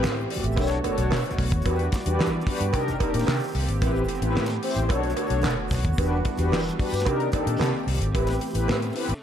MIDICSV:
0, 0, Header, 1, 5, 480
1, 0, Start_track
1, 0, Tempo, 540541
1, 1471, Time_signature, 4, 2, 24, 8
1, 8120, End_track
2, 0, Start_track
2, 0, Title_t, "Analog polysynth"
2, 0, Program_c, 0, 90
2, 0, Note_on_c, 0, 60, 92
2, 33, Note_on_c, 0, 72, 72
2, 38, Note_on_c, 0, 64, 63
2, 96, Note_off_c, 0, 60, 0
2, 260, Note_off_c, 0, 72, 0
2, 262, Note_off_c, 0, 64, 0
2, 275, Note_on_c, 0, 74, 82
2, 280, Note_on_c, 0, 66, 64
2, 387, Note_off_c, 0, 74, 0
2, 390, Note_off_c, 0, 66, 0
2, 393, Note_on_c, 0, 76, 72
2, 399, Note_on_c, 0, 67, 59
2, 511, Note_on_c, 0, 62, 89
2, 514, Note_on_c, 0, 66, 87
2, 516, Note_on_c, 0, 69, 95
2, 519, Note_on_c, 0, 73, 99
2, 620, Note_off_c, 0, 76, 0
2, 623, Note_off_c, 0, 67, 0
2, 703, Note_off_c, 0, 62, 0
2, 704, Note_off_c, 0, 66, 0
2, 706, Note_off_c, 0, 69, 0
2, 707, Note_off_c, 0, 73, 0
2, 751, Note_on_c, 0, 62, 81
2, 754, Note_on_c, 0, 66, 85
2, 754, Note_on_c, 0, 69, 78
2, 759, Note_on_c, 0, 73, 89
2, 1062, Note_off_c, 0, 62, 0
2, 1063, Note_off_c, 0, 66, 0
2, 1064, Note_off_c, 0, 69, 0
2, 1066, Note_off_c, 0, 73, 0
2, 1350, Note_on_c, 0, 69, 85
2, 1358, Note_on_c, 0, 73, 91
2, 1413, Note_off_c, 0, 69, 0
2, 1417, Note_off_c, 0, 73, 0
2, 1473, Note_on_c, 0, 62, 90
2, 1474, Note_on_c, 0, 66, 78
2, 1476, Note_on_c, 0, 67, 74
2, 1480, Note_on_c, 0, 71, 89
2, 1659, Note_off_c, 0, 62, 0
2, 1659, Note_off_c, 0, 66, 0
2, 1660, Note_off_c, 0, 67, 0
2, 1662, Note_off_c, 0, 71, 0
2, 1831, Note_on_c, 0, 62, 95
2, 1836, Note_on_c, 0, 66, 84
2, 1837, Note_on_c, 0, 67, 81
2, 1840, Note_on_c, 0, 71, 97
2, 2018, Note_off_c, 0, 62, 0
2, 2020, Note_off_c, 0, 66, 0
2, 2021, Note_off_c, 0, 67, 0
2, 2022, Note_off_c, 0, 71, 0
2, 2190, Note_on_c, 0, 62, 82
2, 2193, Note_on_c, 0, 66, 74
2, 2196, Note_on_c, 0, 67, 85
2, 2199, Note_on_c, 0, 71, 93
2, 2419, Note_off_c, 0, 62, 0
2, 2423, Note_off_c, 0, 67, 0
2, 2429, Note_on_c, 0, 62, 101
2, 2432, Note_off_c, 0, 66, 0
2, 2432, Note_on_c, 0, 63, 87
2, 2434, Note_on_c, 0, 67, 89
2, 2435, Note_off_c, 0, 71, 0
2, 2436, Note_on_c, 0, 70, 117
2, 2622, Note_off_c, 0, 62, 0
2, 2624, Note_off_c, 0, 63, 0
2, 2625, Note_off_c, 0, 67, 0
2, 2626, Note_off_c, 0, 70, 0
2, 2671, Note_on_c, 0, 62, 80
2, 2673, Note_on_c, 0, 63, 82
2, 2676, Note_on_c, 0, 67, 79
2, 2679, Note_on_c, 0, 70, 100
2, 2982, Note_off_c, 0, 62, 0
2, 2983, Note_off_c, 0, 63, 0
2, 2984, Note_off_c, 0, 67, 0
2, 2986, Note_off_c, 0, 70, 0
2, 3270, Note_on_c, 0, 67, 82
2, 3277, Note_on_c, 0, 70, 80
2, 3333, Note_off_c, 0, 67, 0
2, 3336, Note_off_c, 0, 70, 0
2, 3389, Note_on_c, 0, 60, 83
2, 3391, Note_on_c, 0, 64, 74
2, 3393, Note_on_c, 0, 67, 70
2, 3396, Note_on_c, 0, 71, 96
2, 3577, Note_off_c, 0, 60, 0
2, 3577, Note_off_c, 0, 64, 0
2, 3579, Note_off_c, 0, 67, 0
2, 3580, Note_off_c, 0, 71, 0
2, 3749, Note_on_c, 0, 60, 99
2, 3752, Note_on_c, 0, 64, 88
2, 3753, Note_on_c, 0, 67, 84
2, 3756, Note_on_c, 0, 71, 109
2, 3937, Note_off_c, 0, 60, 0
2, 3938, Note_off_c, 0, 64, 0
2, 3939, Note_off_c, 0, 67, 0
2, 3940, Note_off_c, 0, 71, 0
2, 4110, Note_on_c, 0, 60, 97
2, 4112, Note_on_c, 0, 64, 78
2, 4115, Note_on_c, 0, 67, 81
2, 4117, Note_on_c, 0, 72, 98
2, 4350, Note_on_c, 0, 62, 93
2, 4351, Note_off_c, 0, 60, 0
2, 4352, Note_off_c, 0, 64, 0
2, 4353, Note_off_c, 0, 67, 0
2, 4354, Note_off_c, 0, 72, 0
2, 4354, Note_on_c, 0, 66, 97
2, 4356, Note_on_c, 0, 69, 92
2, 4359, Note_on_c, 0, 73, 106
2, 4542, Note_off_c, 0, 62, 0
2, 4545, Note_off_c, 0, 66, 0
2, 4545, Note_off_c, 0, 69, 0
2, 4547, Note_off_c, 0, 73, 0
2, 4592, Note_on_c, 0, 62, 97
2, 4593, Note_on_c, 0, 66, 78
2, 4595, Note_on_c, 0, 69, 86
2, 4598, Note_on_c, 0, 73, 97
2, 4902, Note_off_c, 0, 62, 0
2, 4903, Note_off_c, 0, 66, 0
2, 4904, Note_off_c, 0, 69, 0
2, 4905, Note_off_c, 0, 73, 0
2, 5191, Note_on_c, 0, 69, 81
2, 5197, Note_on_c, 0, 73, 90
2, 5253, Note_off_c, 0, 69, 0
2, 5256, Note_off_c, 0, 73, 0
2, 5310, Note_on_c, 0, 62, 92
2, 5312, Note_on_c, 0, 66, 77
2, 5314, Note_on_c, 0, 67, 81
2, 5317, Note_on_c, 0, 71, 88
2, 5497, Note_off_c, 0, 62, 0
2, 5498, Note_off_c, 0, 66, 0
2, 5499, Note_off_c, 0, 67, 0
2, 5500, Note_off_c, 0, 71, 0
2, 5671, Note_on_c, 0, 62, 93
2, 5674, Note_on_c, 0, 66, 84
2, 5676, Note_on_c, 0, 67, 88
2, 5677, Note_on_c, 0, 71, 101
2, 5858, Note_off_c, 0, 62, 0
2, 5859, Note_off_c, 0, 66, 0
2, 5860, Note_off_c, 0, 67, 0
2, 5861, Note_off_c, 0, 71, 0
2, 6031, Note_on_c, 0, 62, 88
2, 6035, Note_on_c, 0, 66, 80
2, 6037, Note_on_c, 0, 67, 77
2, 6040, Note_on_c, 0, 71, 98
2, 6261, Note_off_c, 0, 62, 0
2, 6267, Note_off_c, 0, 67, 0
2, 6272, Note_on_c, 0, 62, 95
2, 6273, Note_off_c, 0, 66, 0
2, 6273, Note_on_c, 0, 63, 92
2, 6275, Note_off_c, 0, 71, 0
2, 6278, Note_on_c, 0, 67, 89
2, 6279, Note_on_c, 0, 70, 104
2, 6463, Note_off_c, 0, 62, 0
2, 6464, Note_off_c, 0, 63, 0
2, 6467, Note_off_c, 0, 67, 0
2, 6467, Note_off_c, 0, 70, 0
2, 6512, Note_on_c, 0, 62, 92
2, 6514, Note_on_c, 0, 63, 80
2, 6518, Note_on_c, 0, 67, 77
2, 6519, Note_on_c, 0, 69, 99
2, 6822, Note_off_c, 0, 62, 0
2, 6823, Note_off_c, 0, 63, 0
2, 6825, Note_off_c, 0, 67, 0
2, 6826, Note_off_c, 0, 69, 0
2, 7114, Note_on_c, 0, 67, 92
2, 7121, Note_on_c, 0, 72, 90
2, 7175, Note_off_c, 0, 67, 0
2, 7178, Note_off_c, 0, 72, 0
2, 7231, Note_on_c, 0, 60, 83
2, 7232, Note_on_c, 0, 64, 75
2, 7235, Note_on_c, 0, 67, 72
2, 7237, Note_on_c, 0, 71, 98
2, 7418, Note_off_c, 0, 60, 0
2, 7418, Note_off_c, 0, 64, 0
2, 7419, Note_off_c, 0, 67, 0
2, 7421, Note_off_c, 0, 71, 0
2, 7591, Note_on_c, 0, 60, 89
2, 7594, Note_on_c, 0, 64, 76
2, 7595, Note_on_c, 0, 67, 85
2, 7598, Note_on_c, 0, 71, 109
2, 7777, Note_off_c, 0, 60, 0
2, 7779, Note_off_c, 0, 64, 0
2, 7780, Note_off_c, 0, 67, 0
2, 7781, Note_off_c, 0, 71, 0
2, 7951, Note_on_c, 0, 60, 93
2, 7953, Note_on_c, 0, 64, 89
2, 7955, Note_on_c, 0, 67, 81
2, 7958, Note_on_c, 0, 71, 105
2, 8120, Note_off_c, 0, 60, 0
2, 8120, Note_off_c, 0, 64, 0
2, 8120, Note_off_c, 0, 67, 0
2, 8120, Note_off_c, 0, 71, 0
2, 8120, End_track
3, 0, Start_track
3, 0, Title_t, "Analog synth pad"
3, 0, Program_c, 1, 89
3, 0, Note_on_c, 1, 52, 68
3, 0, Note_on_c, 1, 57, 60
3, 0, Note_on_c, 1, 59, 62
3, 0, Note_on_c, 1, 60, 61
3, 0, Note_on_c, 1, 67, 72
3, 501, Note_off_c, 1, 52, 0
3, 502, Note_off_c, 1, 60, 0
3, 502, Note_off_c, 1, 67, 0
3, 511, Note_on_c, 1, 66, 89
3, 512, Note_on_c, 1, 50, 82
3, 512, Note_on_c, 1, 73, 74
3, 1453, Note_off_c, 1, 57, 0
3, 1462, Note_off_c, 1, 50, 0
3, 1462, Note_off_c, 1, 73, 0
3, 1467, Note_on_c, 1, 52, 69
3, 1467, Note_on_c, 1, 74, 68
3, 1471, Note_on_c, 1, 55, 64
3, 2403, Note_off_c, 1, 59, 0
3, 2412, Note_off_c, 1, 66, 0
3, 2420, Note_off_c, 1, 52, 0
3, 2421, Note_off_c, 1, 55, 0
3, 2428, Note_on_c, 1, 58, 61
3, 2429, Note_on_c, 1, 51, 71
3, 2429, Note_on_c, 1, 67, 85
3, 2431, Note_on_c, 1, 60, 67
3, 3370, Note_off_c, 1, 74, 0
3, 3380, Note_off_c, 1, 58, 0
3, 3381, Note_off_c, 1, 51, 0
3, 3387, Note_on_c, 1, 59, 59
3, 3390, Note_on_c, 1, 57, 58
3, 3391, Note_on_c, 1, 52, 72
3, 4331, Note_off_c, 1, 67, 0
3, 4332, Note_off_c, 1, 60, 0
3, 4340, Note_off_c, 1, 59, 0
3, 4341, Note_off_c, 1, 52, 0
3, 4353, Note_on_c, 1, 66, 93
3, 4354, Note_on_c, 1, 50, 76
3, 4354, Note_on_c, 1, 59, 68
3, 4354, Note_on_c, 1, 73, 63
3, 5291, Note_off_c, 1, 57, 0
3, 5303, Note_off_c, 1, 50, 0
3, 5303, Note_off_c, 1, 73, 0
3, 5318, Note_on_c, 1, 62, 57
3, 5320, Note_on_c, 1, 55, 61
3, 5321, Note_on_c, 1, 52, 70
3, 6253, Note_off_c, 1, 59, 0
3, 6253, Note_off_c, 1, 66, 0
3, 6265, Note_off_c, 1, 62, 0
3, 6266, Note_off_c, 1, 52, 0
3, 6266, Note_off_c, 1, 55, 0
3, 6272, Note_on_c, 1, 51, 69
3, 6272, Note_on_c, 1, 60, 77
3, 6272, Note_on_c, 1, 67, 88
3, 6273, Note_on_c, 1, 58, 67
3, 6273, Note_on_c, 1, 74, 72
3, 7222, Note_off_c, 1, 51, 0
3, 7222, Note_off_c, 1, 74, 0
3, 7223, Note_off_c, 1, 58, 0
3, 7233, Note_on_c, 1, 52, 70
3, 7233, Note_on_c, 1, 57, 64
3, 7235, Note_on_c, 1, 59, 67
3, 8120, Note_off_c, 1, 52, 0
3, 8120, Note_off_c, 1, 57, 0
3, 8120, Note_off_c, 1, 59, 0
3, 8120, Note_off_c, 1, 60, 0
3, 8120, Note_off_c, 1, 67, 0
3, 8120, End_track
4, 0, Start_track
4, 0, Title_t, "Fingered electric bass"
4, 0, Program_c, 2, 33
4, 30, Note_on_c, 2, 45, 103
4, 224, Note_off_c, 2, 45, 0
4, 389, Note_on_c, 2, 33, 82
4, 509, Note_off_c, 2, 33, 0
4, 509, Note_on_c, 2, 35, 99
4, 702, Note_off_c, 2, 35, 0
4, 872, Note_on_c, 2, 35, 89
4, 968, Note_off_c, 2, 35, 0
4, 992, Note_on_c, 2, 47, 86
4, 1088, Note_off_c, 2, 47, 0
4, 1229, Note_on_c, 2, 35, 94
4, 1326, Note_off_c, 2, 35, 0
4, 1350, Note_on_c, 2, 39, 97
4, 1447, Note_off_c, 2, 39, 0
4, 1469, Note_on_c, 2, 40, 119
4, 1663, Note_off_c, 2, 40, 0
4, 1831, Note_on_c, 2, 40, 101
4, 1927, Note_off_c, 2, 40, 0
4, 1953, Note_on_c, 2, 52, 105
4, 2145, Note_off_c, 2, 52, 0
4, 2314, Note_on_c, 2, 43, 78
4, 2429, Note_off_c, 2, 43, 0
4, 2429, Note_on_c, 2, 48, 110
4, 2623, Note_off_c, 2, 48, 0
4, 2792, Note_on_c, 2, 46, 89
4, 2888, Note_off_c, 2, 46, 0
4, 2912, Note_on_c, 2, 48, 103
4, 3008, Note_off_c, 2, 48, 0
4, 3150, Note_on_c, 2, 36, 84
4, 3247, Note_off_c, 2, 36, 0
4, 3270, Note_on_c, 2, 32, 85
4, 3367, Note_off_c, 2, 32, 0
4, 3390, Note_on_c, 2, 33, 127
4, 3584, Note_off_c, 2, 33, 0
4, 3744, Note_on_c, 2, 33, 93
4, 3867, Note_on_c, 2, 45, 101
4, 3880, Note_off_c, 2, 33, 0
4, 4061, Note_off_c, 2, 45, 0
4, 4228, Note_on_c, 2, 33, 89
4, 4351, Note_off_c, 2, 33, 0
4, 4351, Note_on_c, 2, 35, 110
4, 4544, Note_off_c, 2, 35, 0
4, 4709, Note_on_c, 2, 35, 92
4, 4806, Note_off_c, 2, 35, 0
4, 4828, Note_on_c, 2, 47, 98
4, 4926, Note_off_c, 2, 47, 0
4, 5069, Note_on_c, 2, 35, 94
4, 5166, Note_off_c, 2, 35, 0
4, 5192, Note_on_c, 2, 39, 88
4, 5288, Note_off_c, 2, 39, 0
4, 5312, Note_on_c, 2, 40, 110
4, 5505, Note_off_c, 2, 40, 0
4, 5669, Note_on_c, 2, 40, 109
4, 5767, Note_off_c, 2, 40, 0
4, 5789, Note_on_c, 2, 52, 115
4, 5983, Note_off_c, 2, 52, 0
4, 6151, Note_on_c, 2, 43, 67
4, 6273, Note_off_c, 2, 43, 0
4, 6273, Note_on_c, 2, 48, 112
4, 6465, Note_off_c, 2, 48, 0
4, 6630, Note_on_c, 2, 46, 89
4, 6727, Note_off_c, 2, 46, 0
4, 6749, Note_on_c, 2, 48, 97
4, 6846, Note_off_c, 2, 48, 0
4, 6989, Note_on_c, 2, 36, 84
4, 7086, Note_off_c, 2, 36, 0
4, 7109, Note_on_c, 2, 32, 98
4, 7206, Note_off_c, 2, 32, 0
4, 7233, Note_on_c, 2, 33, 127
4, 7425, Note_off_c, 2, 33, 0
4, 7591, Note_on_c, 2, 33, 94
4, 7708, Note_on_c, 2, 45, 103
4, 7722, Note_off_c, 2, 33, 0
4, 7902, Note_off_c, 2, 45, 0
4, 8070, Note_on_c, 2, 33, 83
4, 8120, Note_off_c, 2, 33, 0
4, 8120, End_track
5, 0, Start_track
5, 0, Title_t, "Drums"
5, 26, Note_on_c, 9, 56, 75
5, 36, Note_on_c, 9, 38, 108
5, 43, Note_on_c, 9, 39, 90
5, 115, Note_off_c, 9, 56, 0
5, 125, Note_off_c, 9, 38, 0
5, 132, Note_off_c, 9, 39, 0
5, 270, Note_on_c, 9, 46, 92
5, 359, Note_off_c, 9, 46, 0
5, 393, Note_on_c, 9, 42, 55
5, 481, Note_off_c, 9, 42, 0
5, 501, Note_on_c, 9, 56, 73
5, 510, Note_on_c, 9, 36, 117
5, 511, Note_on_c, 9, 42, 80
5, 590, Note_off_c, 9, 56, 0
5, 599, Note_off_c, 9, 36, 0
5, 600, Note_off_c, 9, 42, 0
5, 628, Note_on_c, 9, 42, 36
5, 717, Note_off_c, 9, 42, 0
5, 747, Note_on_c, 9, 56, 85
5, 749, Note_on_c, 9, 42, 77
5, 836, Note_off_c, 9, 56, 0
5, 838, Note_off_c, 9, 42, 0
5, 868, Note_on_c, 9, 42, 59
5, 957, Note_off_c, 9, 42, 0
5, 982, Note_on_c, 9, 56, 78
5, 994, Note_on_c, 9, 38, 127
5, 1001, Note_on_c, 9, 39, 92
5, 1071, Note_off_c, 9, 56, 0
5, 1083, Note_off_c, 9, 38, 0
5, 1090, Note_off_c, 9, 39, 0
5, 1115, Note_on_c, 9, 42, 34
5, 1204, Note_off_c, 9, 42, 0
5, 1230, Note_on_c, 9, 36, 94
5, 1230, Note_on_c, 9, 46, 87
5, 1319, Note_off_c, 9, 36, 0
5, 1319, Note_off_c, 9, 46, 0
5, 1350, Note_on_c, 9, 36, 106
5, 1353, Note_on_c, 9, 42, 60
5, 1439, Note_off_c, 9, 36, 0
5, 1442, Note_off_c, 9, 42, 0
5, 1471, Note_on_c, 9, 36, 111
5, 1471, Note_on_c, 9, 42, 90
5, 1472, Note_on_c, 9, 56, 69
5, 1560, Note_off_c, 9, 36, 0
5, 1560, Note_off_c, 9, 42, 0
5, 1561, Note_off_c, 9, 56, 0
5, 1591, Note_on_c, 9, 42, 37
5, 1680, Note_off_c, 9, 42, 0
5, 1706, Note_on_c, 9, 42, 81
5, 1711, Note_on_c, 9, 36, 100
5, 1795, Note_off_c, 9, 42, 0
5, 1800, Note_off_c, 9, 36, 0
5, 1829, Note_on_c, 9, 42, 65
5, 1918, Note_off_c, 9, 42, 0
5, 1946, Note_on_c, 9, 56, 77
5, 1958, Note_on_c, 9, 38, 108
5, 1964, Note_on_c, 9, 39, 96
5, 2035, Note_off_c, 9, 56, 0
5, 2047, Note_off_c, 9, 38, 0
5, 2053, Note_off_c, 9, 39, 0
5, 2191, Note_on_c, 9, 36, 93
5, 2191, Note_on_c, 9, 46, 92
5, 2279, Note_off_c, 9, 36, 0
5, 2280, Note_off_c, 9, 46, 0
5, 2315, Note_on_c, 9, 42, 64
5, 2403, Note_off_c, 9, 42, 0
5, 2422, Note_on_c, 9, 56, 69
5, 2430, Note_on_c, 9, 36, 105
5, 2432, Note_on_c, 9, 42, 96
5, 2511, Note_off_c, 9, 56, 0
5, 2519, Note_off_c, 9, 36, 0
5, 2521, Note_off_c, 9, 42, 0
5, 2666, Note_on_c, 9, 56, 85
5, 2668, Note_on_c, 9, 36, 103
5, 2668, Note_on_c, 9, 42, 85
5, 2754, Note_off_c, 9, 56, 0
5, 2757, Note_off_c, 9, 36, 0
5, 2757, Note_off_c, 9, 42, 0
5, 2789, Note_on_c, 9, 42, 61
5, 2878, Note_off_c, 9, 42, 0
5, 2902, Note_on_c, 9, 56, 83
5, 2914, Note_on_c, 9, 38, 124
5, 2920, Note_on_c, 9, 39, 108
5, 2991, Note_off_c, 9, 56, 0
5, 3002, Note_off_c, 9, 38, 0
5, 3009, Note_off_c, 9, 39, 0
5, 3150, Note_on_c, 9, 46, 81
5, 3239, Note_off_c, 9, 46, 0
5, 3274, Note_on_c, 9, 42, 60
5, 3362, Note_off_c, 9, 42, 0
5, 3391, Note_on_c, 9, 36, 115
5, 3391, Note_on_c, 9, 42, 85
5, 3392, Note_on_c, 9, 56, 74
5, 3479, Note_off_c, 9, 42, 0
5, 3480, Note_off_c, 9, 36, 0
5, 3480, Note_off_c, 9, 56, 0
5, 3628, Note_on_c, 9, 42, 72
5, 3717, Note_off_c, 9, 42, 0
5, 3748, Note_on_c, 9, 42, 59
5, 3837, Note_off_c, 9, 42, 0
5, 3867, Note_on_c, 9, 56, 65
5, 3878, Note_on_c, 9, 38, 111
5, 3884, Note_on_c, 9, 39, 91
5, 3956, Note_off_c, 9, 56, 0
5, 3966, Note_off_c, 9, 38, 0
5, 3973, Note_off_c, 9, 39, 0
5, 3994, Note_on_c, 9, 42, 37
5, 4082, Note_off_c, 9, 42, 0
5, 4109, Note_on_c, 9, 46, 82
5, 4198, Note_off_c, 9, 46, 0
5, 4233, Note_on_c, 9, 42, 58
5, 4321, Note_off_c, 9, 42, 0
5, 4342, Note_on_c, 9, 56, 78
5, 4351, Note_on_c, 9, 36, 117
5, 4353, Note_on_c, 9, 42, 96
5, 4431, Note_off_c, 9, 56, 0
5, 4440, Note_off_c, 9, 36, 0
5, 4442, Note_off_c, 9, 42, 0
5, 4470, Note_on_c, 9, 42, 39
5, 4559, Note_off_c, 9, 42, 0
5, 4586, Note_on_c, 9, 56, 76
5, 4589, Note_on_c, 9, 42, 76
5, 4675, Note_off_c, 9, 56, 0
5, 4678, Note_off_c, 9, 42, 0
5, 4709, Note_on_c, 9, 42, 59
5, 4798, Note_off_c, 9, 42, 0
5, 4822, Note_on_c, 9, 56, 87
5, 4833, Note_on_c, 9, 38, 121
5, 4840, Note_on_c, 9, 39, 97
5, 4910, Note_off_c, 9, 56, 0
5, 4922, Note_off_c, 9, 38, 0
5, 4928, Note_off_c, 9, 39, 0
5, 5070, Note_on_c, 9, 46, 83
5, 5071, Note_on_c, 9, 36, 101
5, 5158, Note_off_c, 9, 46, 0
5, 5160, Note_off_c, 9, 36, 0
5, 5192, Note_on_c, 9, 36, 101
5, 5195, Note_on_c, 9, 42, 58
5, 5281, Note_off_c, 9, 36, 0
5, 5284, Note_off_c, 9, 42, 0
5, 5312, Note_on_c, 9, 42, 85
5, 5313, Note_on_c, 9, 36, 127
5, 5315, Note_on_c, 9, 56, 66
5, 5401, Note_off_c, 9, 36, 0
5, 5401, Note_off_c, 9, 42, 0
5, 5403, Note_off_c, 9, 56, 0
5, 5549, Note_on_c, 9, 42, 79
5, 5553, Note_on_c, 9, 36, 89
5, 5638, Note_off_c, 9, 42, 0
5, 5642, Note_off_c, 9, 36, 0
5, 5671, Note_on_c, 9, 42, 56
5, 5760, Note_off_c, 9, 42, 0
5, 5792, Note_on_c, 9, 56, 67
5, 5801, Note_on_c, 9, 38, 110
5, 5807, Note_on_c, 9, 39, 94
5, 5880, Note_off_c, 9, 56, 0
5, 5889, Note_off_c, 9, 38, 0
5, 5896, Note_off_c, 9, 39, 0
5, 6034, Note_on_c, 9, 36, 96
5, 6036, Note_on_c, 9, 46, 80
5, 6122, Note_off_c, 9, 36, 0
5, 6125, Note_off_c, 9, 46, 0
5, 6160, Note_on_c, 9, 42, 59
5, 6248, Note_off_c, 9, 42, 0
5, 6265, Note_on_c, 9, 56, 79
5, 6274, Note_on_c, 9, 36, 108
5, 6278, Note_on_c, 9, 42, 85
5, 6354, Note_off_c, 9, 56, 0
5, 6362, Note_off_c, 9, 36, 0
5, 6367, Note_off_c, 9, 42, 0
5, 6395, Note_on_c, 9, 42, 35
5, 6483, Note_off_c, 9, 42, 0
5, 6510, Note_on_c, 9, 56, 78
5, 6512, Note_on_c, 9, 36, 104
5, 6514, Note_on_c, 9, 42, 81
5, 6599, Note_off_c, 9, 56, 0
5, 6601, Note_off_c, 9, 36, 0
5, 6603, Note_off_c, 9, 42, 0
5, 6633, Note_on_c, 9, 42, 58
5, 6722, Note_off_c, 9, 42, 0
5, 6744, Note_on_c, 9, 56, 80
5, 6760, Note_on_c, 9, 38, 127
5, 6766, Note_on_c, 9, 39, 94
5, 6833, Note_off_c, 9, 56, 0
5, 6848, Note_off_c, 9, 38, 0
5, 6855, Note_off_c, 9, 39, 0
5, 6995, Note_on_c, 9, 46, 76
5, 7083, Note_off_c, 9, 46, 0
5, 7118, Note_on_c, 9, 42, 59
5, 7207, Note_off_c, 9, 42, 0
5, 7234, Note_on_c, 9, 36, 114
5, 7234, Note_on_c, 9, 56, 76
5, 7236, Note_on_c, 9, 42, 97
5, 7323, Note_off_c, 9, 36, 0
5, 7323, Note_off_c, 9, 56, 0
5, 7324, Note_off_c, 9, 42, 0
5, 7471, Note_on_c, 9, 42, 68
5, 7559, Note_off_c, 9, 42, 0
5, 7592, Note_on_c, 9, 42, 65
5, 7680, Note_off_c, 9, 42, 0
5, 7709, Note_on_c, 9, 56, 75
5, 7721, Note_on_c, 9, 38, 112
5, 7728, Note_on_c, 9, 39, 87
5, 7798, Note_off_c, 9, 56, 0
5, 7810, Note_off_c, 9, 38, 0
5, 7817, Note_off_c, 9, 39, 0
5, 7835, Note_on_c, 9, 42, 41
5, 7924, Note_off_c, 9, 42, 0
5, 7953, Note_on_c, 9, 46, 87
5, 8042, Note_off_c, 9, 46, 0
5, 8076, Note_on_c, 9, 42, 59
5, 8120, Note_off_c, 9, 42, 0
5, 8120, End_track
0, 0, End_of_file